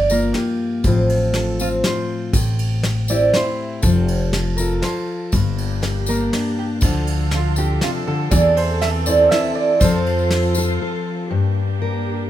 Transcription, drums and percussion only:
0.10 tambourine
0.34 snare, ride
0.84 kick, ride, tambourine
1.09 ride
1.34 snare, ride, tambourine
1.60 tambourine
1.84 snare, ride
2.33 kick, ride, tambourine
2.59 ride
2.83 snare, ride, tambourine
3.08 tambourine
3.34 snare, ride
3.82 kick, ride, tambourine
4.08 ride
4.33 snare, ride
4.58 tambourine
4.82 snare, ride, tambourine
5.32 kick, ride, tambourine
5.58 ride
5.82 snare, ride, tambourine
6.06 tambourine
6.33 snare, ride
6.81 kick, ride, tambourine
7.07 ride
7.31 snare, ride, tambourine
7.56 tambourine
7.81 snare, ride
8.31 kick, ride, tambourine
8.57 ride
8.81 snare, ride, tambourine
9.06 tambourine
9.32 snare, ride
9.81 kick, ride, tambourine
10.06 ride
10.19 tambourine
10.30 snare, ride, tambourine
10.43 tambourine
10.55 tambourine

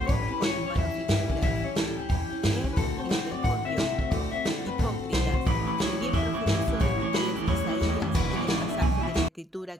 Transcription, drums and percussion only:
0.09 kick, open hi-hat
0.42 snare, open hi-hat
0.76 kick, open hi-hat
1.09 snare, open hi-hat
1.30 kick
1.42 kick, open hi-hat
1.76 snare, open hi-hat
2.10 kick, open hi-hat
2.44 snare, open hi-hat
2.64 kick
2.77 kick, open hi-hat
3.11 snare, open hi-hat
3.44 kick, open hi-hat
3.78 snare, open hi-hat
3.99 kick
4.12 kick, open hi-hat
4.46 snare, open hi-hat
4.79 kick, open hi-hat
5.13 snare, open hi-hat
5.34 kick
5.47 kick, open hi-hat
5.80 snare, open hi-hat
6.14 kick, open hi-hat
6.47 snare, open hi-hat
6.68 kick
6.81 kick, open hi-hat
7.14 snare, open hi-hat
7.48 kick, open hi-hat
7.81 snare
8.02 floor tom
8.15 kick, open hi-hat, crash
8.48 snare, open hi-hat
8.82 kick, open hi-hat
9.16 snare, open hi-hat

